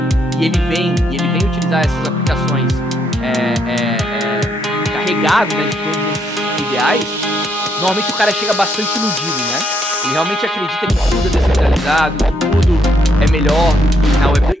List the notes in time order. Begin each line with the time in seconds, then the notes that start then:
Already playing: C3 F3 G#3 C4 D#4, riser
0.11 kick, closed hi-hat
0.32 closed hi-hat
0.54 F3 F4, kick, closed hi-hat
0.76 closed hi-hat
0.97 kick, closed hi-hat
1.19 F3 F4, closed hi-hat
1.40 kick, closed hi-hat
1.62 closed hi-hat
1.83 C3 C4, kick, closed hi-hat
2.05 closed hi-hat
2.26 C3 C4, kick, closed hi-hat
2.48 closed hi-hat
2.70 kick, closed hi-hat
2.91 closed hi-hat
3.13 A#2 A#3, kick, closed hi-hat
3.35 closed hi-hat
3.56 kick, closed hi-hat
3.78 closed hi-hat
3.99 C3 D#3 G#3 D#4 G#4, kick, closed hi-hat
4.21 closed hi-hat
4.42 kick, closed hi-hat
4.64 G#3 G#4, closed hi-hat
4.86 G#3 G#4, kick, closed hi-hat
5.07 closed hi-hat
5.29 kick, closed hi-hat
5.50 G#3 G#4, closed hi-hat
5.72 G#3 G#4, kick, closed hi-hat
5.94 closed hi-hat
6.15 kick, closed hi-hat
6.37 G#3 G#4, closed hi-hat
6.58 G#3 G#4, kick, closed hi-hat
6.80 closed hi-hat
7.01 kick, closed hi-hat
7.23 G#3 G#4, closed hi-hat
7.44 G#3 G#4, kick, closed hi-hat
7.66 kick, closed hi-hat
7.88 G#3 G#4, kick, closed hi-hat
8.09 kick, closed hi-hat
8.31 G#3 G#4, kick, closed hi-hat
8.53 kick, closed hi-hat
8.74 G#3 G#4, kick, closed hi-hat
8.96 kick, closed hi-hat
9.17 G#3 G#4, kick, closed hi-hat
9.29 kick
9.39 G#3 G#4, kick, closed hi-hat
9.50 kick
9.60 G#3 G#4, kick, closed hi-hat
9.72 kick
9.82 G#3 G#4, kick, closed hi-hat
9.93 kick
10.04 G#3 G#4
10.25 G#3 G#4
10.47 G#3 G#4
10.68 G#3 G#4
10.90 F1 C3 F3 G#3 D#4, kick, closed hi-hat, crash, impact
11.12 F3 C4 F4, closed hi-hat
11.33 C2, closed hi-hat
11.55 closed hi-hat
11.76 snare, closed hi-hat
11.98 closed hi-hat
12.19 F1, closed hi-hat
12.41 F3 C4 F4, closed hi-hat
12.52 F2
12.63 kick, closed hi-hat
12.74 G#1
12.84 F3 C4 F4, closed hi-hat
13.06 closed hi-hat
13.27 kick, closed hi-hat
13.49 snare, closed hi-hat
13.60 G1
13.71 closed hi-hat
13.92 closed hi-hat
14.03 snare
14.14 F3 C4 F4, closed hi-hat
14.25 C2
14.35 F1 F4, kick, closed hi-hat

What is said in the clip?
e ele vem e ele vem utilizar essas aplicações é, é, é, carregado, né, de todos esses ideais, normalmente o cara chega bastante iludido, né? Ele realmente acredita que tudo é descentralizado, que tudo é melhor do que na Web 2.